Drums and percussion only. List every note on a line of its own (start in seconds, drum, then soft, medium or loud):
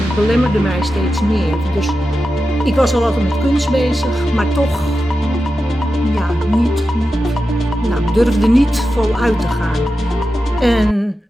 0.10 low woodblock soft
0.10 shaker soft
0.22 shaker medium
0.34 shaker soft
0.46 low woodblock soft
0.46 shaker medium
0.58 shaker soft
0.70 shaker medium
0.82 low woodblock soft
0.82 shaker soft
0.94 shaker medium
1.06 shaker soft
1.17 low woodblock soft
1.17 shaker medium
1.30 shaker soft
1.41 shaker medium
1.53 low woodblock soft
1.53 shaker soft
1.65 shaker medium
1.77 shaker soft
1.89 low woodblock soft
1.89 shaker medium
2.01 shaker soft
2.13 shaker medium
2.25 low woodblock soft
2.25 shaker soft
2.36 shaker medium
2.49 shaker soft
2.60 low woodblock soft
2.60 shaker medium
2.72 shaker soft
2.84 shaker medium
2.96 low woodblock soft
2.96 shaker soft
3.08 shaker medium
3.20 shaker soft
3.32 low woodblock soft
3.32 shaker medium
3.44 shaker soft
3.55 shaker medium
3.68 low woodblock soft
3.68 shaker soft
3.79 shaker medium
3.91 shaker soft
4.03 low woodblock soft
4.03 shaker medium
4.15 shaker soft
4.27 shaker medium
4.39 low woodblock soft
4.39 shaker soft
4.51 shaker medium
4.63 shaker soft
4.75 low woodblock soft
4.75 shaker medium
4.87 shaker soft
4.98 shaker medium
5.10 low woodblock soft
5.10 shaker soft
5.22 shaker medium
5.34 shaker soft
5.46 low woodblock soft
5.46 shaker medium
5.58 shaker soft
5.70 shaker medium
5.82 low woodblock soft
5.82 shaker soft
5.94 shaker medium
6.06 shaker soft
6.17 low woodblock soft
6.17 shaker medium
6.29 shaker soft
6.41 shaker medium
6.53 low woodblock soft
6.53 shaker soft
6.65 shaker medium
6.77 shaker soft
6.89 low woodblock soft
6.89 shaker medium
7.01 shaker soft
7.13 shaker medium
7.25 shaker soft
7.36 low woodblock medium
7.36 shaker medium
7.49 shaker soft
7.60 shaker medium
7.72 low woodblock soft
7.72 shaker soft
7.84 shaker medium
7.96 shaker soft
8.08 low woodblock soft
8.08 shaker medium
8.20 shaker soft
8.32 shaker medium
8.44 low woodblock soft
8.44 shaker soft
8.56 shaker medium
8.68 shaker soft
8.79 low woodblock soft
8.79 shaker medium
8.91 shaker soft
9.03 shaker medium
9.15 low woodblock medium
9.15 shaker soft
9.27 shaker medium
9.39 shaker soft
9.51 low woodblock medium
9.51 shaker medium
9.63 shaker soft
9.75 shaker medium
9.87 low woodblock medium
9.87 shaker soft
9.98 shaker medium
10.10 shaker soft
10.22 low woodblock medium
10.22 shaker medium
10.34 shaker soft
10.46 shaker medium
10.58 low woodblock medium
10.58 shaker soft
10.70 shaker medium
10.82 shaker soft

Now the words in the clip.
het belemmerde mij steeds meer. Dus ik was al altijd met kunst bezig, maar toch ja, niet, niet, nou, durfde niet voluit te gaan. En